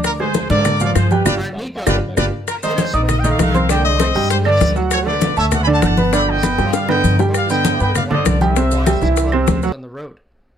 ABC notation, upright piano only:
X:1
M:4/4
L:1/8
Q:1/4=197
K:Gphr
V:1 name="Upright piano"
[Ddd'] [A,Aa]2 [D,Dd]2 [F,Ff]2 [G,Gg] | [DFG] z3 [DFG] z [DFG] z | [K:Cm] z [E,Ee]2 [Eee']2 [E,Ee]2 [Ccc'] | [D,Dd]2 [Ccc'] [G,Gg]2 [D,Dd]2 [^F,^F^f]- |
[^F,^F^f] [D,Dd]2 [=A,=A=a]2 [D,Dd]2 [=B,=B=b] | [D,Dd]2 [=B,=B=b] [G,Gg]2 [D,B,B]2 [G,Gg]- | [G,Gg] [D,=B,=B]2 [B,B=b]2 [D,Dd]2 [G,Gg] | [C,Cc]2 [G,Gg] [=E,=E=e]2 [C,Cc]2 [^F,^F^f] |]